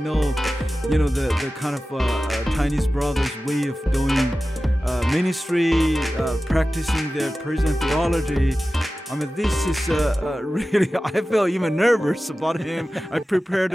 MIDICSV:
0, 0, Header, 1, 6, 480
1, 0, Start_track
1, 0, Key_signature, 0, "minor"
1, 0, Tempo, 465116
1, 948, Time_signature, 4, 2, 24, 8
1, 13651, End_track
2, 0, Start_track
2, 0, Title_t, "String machine"
2, 0, Program_c, 0, 50
2, 0, Note_on_c, 0, 67, 83
2, 0, Note_on_c, 0, 79, 82
2, 2857, Note_off_c, 0, 67, 0
2, 2858, Note_off_c, 0, 79, 0
2, 2869, Note_on_c, 0, 67, 83
2, 2870, Note_on_c, 0, 79, 85
2, 10537, Note_off_c, 0, 79, 0
2, 10538, Note_off_c, 0, 67, 0
2, 10550, Note_on_c, 0, 67, 79
2, 10550, Note_on_c, 0, 79, 81
2, 13651, Note_off_c, 0, 67, 0
2, 13651, Note_off_c, 0, 79, 0
2, 13651, End_track
3, 0, Start_track
3, 0, Title_t, "Nylon-string guitar"
3, 0, Program_c, 1, 24
3, 143, Note_on_c, 1, 71, 90
3, 323, Note_off_c, 1, 71, 0
3, 468, Note_on_c, 1, 72, 94
3, 675, Note_off_c, 1, 72, 0
3, 863, Note_on_c, 1, 70, 94
3, 1043, Note_off_c, 1, 70, 0
3, 2064, Note_on_c, 1, 67, 88
3, 2317, Note_off_c, 1, 67, 0
3, 2544, Note_on_c, 1, 63, 91
3, 2723, Note_off_c, 1, 63, 0
3, 2867, Note_on_c, 1, 69, 98
3, 3075, Note_off_c, 1, 69, 0
3, 3589, Note_on_c, 1, 69, 91
3, 3796, Note_off_c, 1, 69, 0
3, 3985, Note_on_c, 1, 72, 90
3, 4163, Note_off_c, 1, 72, 0
3, 4308, Note_on_c, 1, 74, 91
3, 4515, Note_off_c, 1, 74, 0
3, 4705, Note_on_c, 1, 72, 94
3, 4883, Note_off_c, 1, 72, 0
3, 5905, Note_on_c, 1, 69, 92
3, 6157, Note_off_c, 1, 69, 0
3, 6384, Note_on_c, 1, 70, 95
3, 6563, Note_off_c, 1, 70, 0
3, 6708, Note_on_c, 1, 64, 101
3, 6915, Note_off_c, 1, 64, 0
3, 7428, Note_on_c, 1, 64, 93
3, 7635, Note_off_c, 1, 64, 0
3, 7824, Note_on_c, 1, 67, 89
3, 8003, Note_off_c, 1, 67, 0
3, 8148, Note_on_c, 1, 69, 95
3, 8355, Note_off_c, 1, 69, 0
3, 8544, Note_on_c, 1, 67, 91
3, 8723, Note_off_c, 1, 67, 0
3, 9745, Note_on_c, 1, 67, 90
3, 9997, Note_off_c, 1, 67, 0
3, 10225, Note_on_c, 1, 70, 98
3, 10403, Note_off_c, 1, 70, 0
3, 10548, Note_on_c, 1, 69, 86
3, 10755, Note_off_c, 1, 69, 0
3, 11268, Note_on_c, 1, 69, 82
3, 11475, Note_off_c, 1, 69, 0
3, 11664, Note_on_c, 1, 72, 81
3, 11843, Note_off_c, 1, 72, 0
3, 11989, Note_on_c, 1, 74, 83
3, 12196, Note_off_c, 1, 74, 0
3, 12384, Note_on_c, 1, 72, 86
3, 12563, Note_off_c, 1, 72, 0
3, 13584, Note_on_c, 1, 69, 85
3, 13651, Note_off_c, 1, 69, 0
3, 13651, End_track
4, 0, Start_track
4, 0, Title_t, "Clean electric guitar"
4, 0, Program_c, 2, 27
4, 382, Note_on_c, 2, 71, 105
4, 385, Note_on_c, 2, 69, 91
4, 390, Note_on_c, 2, 67, 77
4, 393, Note_on_c, 2, 60, 81
4, 514, Note_off_c, 2, 69, 0
4, 515, Note_off_c, 2, 60, 0
4, 515, Note_off_c, 2, 67, 0
4, 515, Note_off_c, 2, 71, 0
4, 1342, Note_on_c, 2, 72, 98
4, 1346, Note_on_c, 2, 70, 65
4, 1350, Note_on_c, 2, 63, 77
4, 1355, Note_on_c, 2, 62, 72
4, 1413, Note_off_c, 2, 62, 0
4, 1413, Note_off_c, 2, 63, 0
4, 1413, Note_off_c, 2, 70, 0
4, 1413, Note_off_c, 2, 72, 0
4, 2062, Note_on_c, 2, 72, 102
4, 2066, Note_on_c, 2, 70, 85
4, 2069, Note_on_c, 2, 63, 82
4, 2073, Note_on_c, 2, 62, 88
4, 2132, Note_off_c, 2, 62, 0
4, 2132, Note_off_c, 2, 63, 0
4, 2132, Note_off_c, 2, 72, 0
4, 2133, Note_off_c, 2, 70, 0
4, 2145, Note_on_c, 2, 72, 103
4, 2150, Note_on_c, 2, 70, 84
4, 2154, Note_on_c, 2, 63, 83
4, 2159, Note_on_c, 2, 62, 84
4, 2330, Note_off_c, 2, 62, 0
4, 2330, Note_off_c, 2, 63, 0
4, 2330, Note_off_c, 2, 70, 0
4, 2330, Note_off_c, 2, 72, 0
4, 2542, Note_on_c, 2, 72, 92
4, 2545, Note_on_c, 2, 70, 67
4, 2549, Note_on_c, 2, 63, 64
4, 2555, Note_on_c, 2, 62, 68
4, 2613, Note_off_c, 2, 62, 0
4, 2613, Note_off_c, 2, 63, 0
4, 2613, Note_off_c, 2, 70, 0
4, 2613, Note_off_c, 2, 72, 0
4, 3261, Note_on_c, 2, 71, 112
4, 3265, Note_on_c, 2, 69, 85
4, 3270, Note_on_c, 2, 67, 80
4, 3274, Note_on_c, 2, 60, 85
4, 3333, Note_off_c, 2, 60, 0
4, 3333, Note_off_c, 2, 67, 0
4, 3333, Note_off_c, 2, 69, 0
4, 3333, Note_off_c, 2, 71, 0
4, 4222, Note_on_c, 2, 71, 105
4, 4226, Note_on_c, 2, 69, 87
4, 4230, Note_on_c, 2, 67, 78
4, 4234, Note_on_c, 2, 60, 88
4, 4354, Note_off_c, 2, 60, 0
4, 4354, Note_off_c, 2, 67, 0
4, 4354, Note_off_c, 2, 69, 0
4, 4354, Note_off_c, 2, 71, 0
4, 5180, Note_on_c, 2, 72, 99
4, 5185, Note_on_c, 2, 70, 74
4, 5190, Note_on_c, 2, 63, 76
4, 5196, Note_on_c, 2, 62, 71
4, 5252, Note_off_c, 2, 62, 0
4, 5253, Note_off_c, 2, 63, 0
4, 5253, Note_off_c, 2, 70, 0
4, 5253, Note_off_c, 2, 72, 0
4, 5901, Note_on_c, 2, 72, 110
4, 5905, Note_on_c, 2, 70, 87
4, 5910, Note_on_c, 2, 63, 79
4, 5916, Note_on_c, 2, 62, 83
4, 6034, Note_off_c, 2, 62, 0
4, 6034, Note_off_c, 2, 63, 0
4, 6034, Note_off_c, 2, 70, 0
4, 6034, Note_off_c, 2, 72, 0
4, 6141, Note_on_c, 2, 72, 85
4, 6145, Note_on_c, 2, 70, 68
4, 6150, Note_on_c, 2, 63, 70
4, 6155, Note_on_c, 2, 62, 72
4, 6213, Note_off_c, 2, 62, 0
4, 6213, Note_off_c, 2, 63, 0
4, 6213, Note_off_c, 2, 70, 0
4, 6213, Note_off_c, 2, 72, 0
4, 7102, Note_on_c, 2, 71, 110
4, 7105, Note_on_c, 2, 69, 86
4, 7108, Note_on_c, 2, 67, 79
4, 7114, Note_on_c, 2, 60, 86
4, 7172, Note_off_c, 2, 69, 0
4, 7172, Note_off_c, 2, 71, 0
4, 7173, Note_off_c, 2, 60, 0
4, 7173, Note_off_c, 2, 67, 0
4, 8060, Note_on_c, 2, 71, 113
4, 8065, Note_on_c, 2, 69, 82
4, 8070, Note_on_c, 2, 67, 85
4, 8075, Note_on_c, 2, 60, 98
4, 8194, Note_off_c, 2, 60, 0
4, 8194, Note_off_c, 2, 69, 0
4, 8194, Note_off_c, 2, 71, 0
4, 8195, Note_off_c, 2, 67, 0
4, 9022, Note_on_c, 2, 72, 102
4, 9026, Note_on_c, 2, 70, 81
4, 9030, Note_on_c, 2, 63, 76
4, 9033, Note_on_c, 2, 62, 77
4, 9093, Note_off_c, 2, 62, 0
4, 9093, Note_off_c, 2, 63, 0
4, 9093, Note_off_c, 2, 70, 0
4, 9093, Note_off_c, 2, 72, 0
4, 9742, Note_on_c, 2, 72, 115
4, 9746, Note_on_c, 2, 70, 88
4, 9750, Note_on_c, 2, 63, 83
4, 9756, Note_on_c, 2, 62, 84
4, 9812, Note_off_c, 2, 62, 0
4, 9812, Note_off_c, 2, 63, 0
4, 9812, Note_off_c, 2, 70, 0
4, 9812, Note_off_c, 2, 72, 0
4, 9826, Note_on_c, 2, 72, 104
4, 9830, Note_on_c, 2, 70, 83
4, 9833, Note_on_c, 2, 63, 76
4, 9837, Note_on_c, 2, 62, 82
4, 10010, Note_off_c, 2, 62, 0
4, 10010, Note_off_c, 2, 63, 0
4, 10010, Note_off_c, 2, 70, 0
4, 10010, Note_off_c, 2, 72, 0
4, 10221, Note_on_c, 2, 72, 96
4, 10227, Note_on_c, 2, 70, 66
4, 10232, Note_on_c, 2, 63, 67
4, 10238, Note_on_c, 2, 62, 74
4, 10293, Note_off_c, 2, 62, 0
4, 10293, Note_off_c, 2, 63, 0
4, 10293, Note_off_c, 2, 70, 0
4, 10293, Note_off_c, 2, 72, 0
4, 10544, Note_on_c, 2, 60, 63
4, 10550, Note_on_c, 2, 67, 62
4, 10556, Note_on_c, 2, 69, 57
4, 10563, Note_on_c, 2, 71, 69
4, 12209, Note_off_c, 2, 60, 0
4, 12209, Note_off_c, 2, 67, 0
4, 12209, Note_off_c, 2, 69, 0
4, 12209, Note_off_c, 2, 71, 0
4, 12223, Note_on_c, 2, 70, 75
4, 12230, Note_on_c, 2, 63, 59
4, 12235, Note_on_c, 2, 62, 60
4, 12242, Note_on_c, 2, 60, 62
4, 13651, Note_off_c, 2, 60, 0
4, 13651, Note_off_c, 2, 62, 0
4, 13651, Note_off_c, 2, 63, 0
4, 13651, Note_off_c, 2, 70, 0
4, 13651, End_track
5, 0, Start_track
5, 0, Title_t, "FM bass"
5, 0, Program_c, 3, 39
5, 146, Note_on_c, 3, 33, 95
5, 687, Note_off_c, 3, 33, 0
5, 949, Note_on_c, 3, 36, 98
5, 1305, Note_off_c, 3, 36, 0
5, 1345, Note_on_c, 3, 39, 77
5, 1415, Note_off_c, 3, 39, 0
5, 2065, Note_on_c, 3, 36, 93
5, 2539, Note_off_c, 3, 36, 0
5, 2545, Note_on_c, 3, 31, 89
5, 2615, Note_off_c, 3, 31, 0
5, 2629, Note_on_c, 3, 31, 88
5, 2842, Note_off_c, 3, 31, 0
5, 2868, Note_on_c, 3, 33, 100
5, 3224, Note_off_c, 3, 33, 0
5, 3265, Note_on_c, 3, 36, 82
5, 3335, Note_off_c, 3, 36, 0
5, 3985, Note_on_c, 3, 33, 90
5, 4527, Note_off_c, 3, 33, 0
5, 4789, Note_on_c, 3, 36, 101
5, 5145, Note_off_c, 3, 36, 0
5, 5185, Note_on_c, 3, 39, 78
5, 5255, Note_off_c, 3, 39, 0
5, 5905, Note_on_c, 3, 36, 92
5, 6585, Note_off_c, 3, 36, 0
5, 6709, Note_on_c, 3, 33, 99
5, 7065, Note_off_c, 3, 33, 0
5, 7105, Note_on_c, 3, 36, 81
5, 7175, Note_off_c, 3, 36, 0
5, 7824, Note_on_c, 3, 33, 91
5, 8367, Note_off_c, 3, 33, 0
5, 8629, Note_on_c, 3, 36, 100
5, 8985, Note_off_c, 3, 36, 0
5, 9024, Note_on_c, 3, 39, 81
5, 9095, Note_off_c, 3, 39, 0
5, 9745, Note_on_c, 3, 36, 93
5, 10303, Note_off_c, 3, 36, 0
5, 10309, Note_on_c, 3, 34, 82
5, 10466, Note_on_c, 3, 31, 99
5, 10481, Note_off_c, 3, 34, 0
5, 10535, Note_off_c, 3, 31, 0
5, 13651, End_track
6, 0, Start_track
6, 0, Title_t, "Drums"
6, 229, Note_on_c, 9, 37, 65
6, 229, Note_on_c, 9, 46, 96
6, 333, Note_off_c, 9, 37, 0
6, 333, Note_off_c, 9, 46, 0
6, 385, Note_on_c, 9, 42, 61
6, 469, Note_on_c, 9, 39, 127
6, 488, Note_off_c, 9, 42, 0
6, 572, Note_off_c, 9, 39, 0
6, 625, Note_on_c, 9, 36, 112
6, 625, Note_on_c, 9, 37, 69
6, 709, Note_on_c, 9, 46, 100
6, 728, Note_off_c, 9, 36, 0
6, 729, Note_off_c, 9, 37, 0
6, 812, Note_off_c, 9, 46, 0
6, 866, Note_on_c, 9, 42, 63
6, 949, Note_on_c, 9, 36, 122
6, 969, Note_off_c, 9, 42, 0
6, 1052, Note_off_c, 9, 36, 0
6, 1105, Note_on_c, 9, 46, 58
6, 1189, Note_off_c, 9, 46, 0
6, 1189, Note_on_c, 9, 46, 102
6, 1292, Note_off_c, 9, 46, 0
6, 1345, Note_on_c, 9, 42, 64
6, 1428, Note_on_c, 9, 39, 120
6, 1448, Note_off_c, 9, 42, 0
6, 1532, Note_off_c, 9, 39, 0
6, 1669, Note_on_c, 9, 46, 100
6, 1772, Note_off_c, 9, 46, 0
6, 1826, Note_on_c, 9, 37, 49
6, 1826, Note_on_c, 9, 42, 64
6, 1929, Note_off_c, 9, 37, 0
6, 1929, Note_off_c, 9, 42, 0
6, 2149, Note_on_c, 9, 37, 65
6, 2149, Note_on_c, 9, 46, 92
6, 2252, Note_off_c, 9, 37, 0
6, 2252, Note_off_c, 9, 46, 0
6, 2305, Note_on_c, 9, 42, 61
6, 2389, Note_on_c, 9, 39, 122
6, 2408, Note_off_c, 9, 42, 0
6, 2492, Note_off_c, 9, 39, 0
6, 2545, Note_on_c, 9, 36, 109
6, 2545, Note_on_c, 9, 37, 67
6, 2628, Note_on_c, 9, 46, 99
6, 2648, Note_off_c, 9, 36, 0
6, 2649, Note_off_c, 9, 37, 0
6, 2731, Note_off_c, 9, 46, 0
6, 2785, Note_on_c, 9, 42, 62
6, 2868, Note_on_c, 9, 36, 117
6, 2888, Note_off_c, 9, 42, 0
6, 2972, Note_off_c, 9, 36, 0
6, 3109, Note_on_c, 9, 46, 104
6, 3212, Note_off_c, 9, 46, 0
6, 3265, Note_on_c, 9, 42, 68
6, 3349, Note_on_c, 9, 39, 116
6, 3368, Note_off_c, 9, 42, 0
6, 3452, Note_off_c, 9, 39, 0
6, 3589, Note_on_c, 9, 46, 102
6, 3692, Note_off_c, 9, 46, 0
6, 3745, Note_on_c, 9, 37, 49
6, 3745, Note_on_c, 9, 42, 66
6, 3849, Note_off_c, 9, 37, 0
6, 3849, Note_off_c, 9, 42, 0
6, 4069, Note_on_c, 9, 37, 62
6, 4069, Note_on_c, 9, 46, 97
6, 4172, Note_off_c, 9, 37, 0
6, 4172, Note_off_c, 9, 46, 0
6, 4225, Note_on_c, 9, 42, 65
6, 4309, Note_on_c, 9, 39, 122
6, 4328, Note_off_c, 9, 42, 0
6, 4412, Note_off_c, 9, 39, 0
6, 4465, Note_on_c, 9, 36, 108
6, 4465, Note_on_c, 9, 37, 64
6, 4549, Note_on_c, 9, 46, 102
6, 4568, Note_off_c, 9, 36, 0
6, 4569, Note_off_c, 9, 37, 0
6, 4652, Note_off_c, 9, 46, 0
6, 4706, Note_on_c, 9, 42, 67
6, 4789, Note_on_c, 9, 36, 115
6, 4809, Note_off_c, 9, 42, 0
6, 4892, Note_off_c, 9, 36, 0
6, 5029, Note_on_c, 9, 46, 105
6, 5133, Note_off_c, 9, 46, 0
6, 5186, Note_on_c, 9, 42, 67
6, 5269, Note_on_c, 9, 39, 112
6, 5289, Note_off_c, 9, 42, 0
6, 5372, Note_off_c, 9, 39, 0
6, 5509, Note_on_c, 9, 46, 103
6, 5613, Note_off_c, 9, 46, 0
6, 5666, Note_on_c, 9, 37, 48
6, 5666, Note_on_c, 9, 42, 65
6, 5769, Note_off_c, 9, 37, 0
6, 5769, Note_off_c, 9, 42, 0
6, 5989, Note_on_c, 9, 37, 62
6, 5989, Note_on_c, 9, 46, 100
6, 6093, Note_off_c, 9, 37, 0
6, 6093, Note_off_c, 9, 46, 0
6, 6145, Note_on_c, 9, 42, 66
6, 6229, Note_on_c, 9, 39, 118
6, 6249, Note_off_c, 9, 42, 0
6, 6332, Note_off_c, 9, 39, 0
6, 6385, Note_on_c, 9, 36, 103
6, 6386, Note_on_c, 9, 37, 64
6, 6469, Note_on_c, 9, 46, 105
6, 6488, Note_off_c, 9, 36, 0
6, 6489, Note_off_c, 9, 37, 0
6, 6573, Note_off_c, 9, 46, 0
6, 6626, Note_on_c, 9, 42, 70
6, 6709, Note_on_c, 9, 36, 111
6, 6729, Note_off_c, 9, 42, 0
6, 6812, Note_off_c, 9, 36, 0
6, 6949, Note_on_c, 9, 46, 109
6, 7053, Note_off_c, 9, 46, 0
6, 7106, Note_on_c, 9, 42, 68
6, 7189, Note_on_c, 9, 39, 113
6, 7209, Note_off_c, 9, 42, 0
6, 7292, Note_off_c, 9, 39, 0
6, 7429, Note_on_c, 9, 46, 105
6, 7532, Note_off_c, 9, 46, 0
6, 7586, Note_on_c, 9, 37, 50
6, 7586, Note_on_c, 9, 42, 68
6, 7689, Note_off_c, 9, 37, 0
6, 7689, Note_off_c, 9, 42, 0
6, 7909, Note_on_c, 9, 37, 62
6, 7909, Note_on_c, 9, 46, 107
6, 8012, Note_off_c, 9, 37, 0
6, 8012, Note_off_c, 9, 46, 0
6, 8065, Note_on_c, 9, 42, 65
6, 8149, Note_on_c, 9, 39, 114
6, 8168, Note_off_c, 9, 42, 0
6, 8252, Note_off_c, 9, 39, 0
6, 8305, Note_on_c, 9, 36, 101
6, 8305, Note_on_c, 9, 37, 65
6, 8389, Note_on_c, 9, 46, 111
6, 8408, Note_off_c, 9, 36, 0
6, 8409, Note_off_c, 9, 37, 0
6, 8492, Note_off_c, 9, 46, 0
6, 8545, Note_on_c, 9, 42, 72
6, 8629, Note_on_c, 9, 36, 115
6, 8649, Note_off_c, 9, 42, 0
6, 8732, Note_off_c, 9, 36, 0
6, 8786, Note_on_c, 9, 46, 65
6, 8869, Note_off_c, 9, 46, 0
6, 8869, Note_on_c, 9, 46, 114
6, 8973, Note_off_c, 9, 46, 0
6, 9025, Note_on_c, 9, 42, 70
6, 9109, Note_on_c, 9, 39, 110
6, 9129, Note_off_c, 9, 42, 0
6, 9212, Note_off_c, 9, 39, 0
6, 9266, Note_on_c, 9, 42, 38
6, 9349, Note_on_c, 9, 46, 110
6, 9369, Note_off_c, 9, 42, 0
6, 9453, Note_off_c, 9, 46, 0
6, 9505, Note_on_c, 9, 37, 52
6, 9505, Note_on_c, 9, 42, 67
6, 9609, Note_off_c, 9, 37, 0
6, 9609, Note_off_c, 9, 42, 0
6, 9829, Note_on_c, 9, 36, 60
6, 9829, Note_on_c, 9, 37, 65
6, 9829, Note_on_c, 9, 46, 108
6, 9932, Note_off_c, 9, 36, 0
6, 9932, Note_off_c, 9, 37, 0
6, 9932, Note_off_c, 9, 46, 0
6, 9986, Note_on_c, 9, 42, 67
6, 10069, Note_on_c, 9, 39, 117
6, 10089, Note_off_c, 9, 42, 0
6, 10172, Note_off_c, 9, 39, 0
6, 10225, Note_on_c, 9, 36, 102
6, 10226, Note_on_c, 9, 37, 70
6, 10309, Note_on_c, 9, 46, 108
6, 10328, Note_off_c, 9, 36, 0
6, 10329, Note_off_c, 9, 37, 0
6, 10412, Note_off_c, 9, 46, 0
6, 10466, Note_on_c, 9, 42, 69
6, 10569, Note_off_c, 9, 42, 0
6, 13651, End_track
0, 0, End_of_file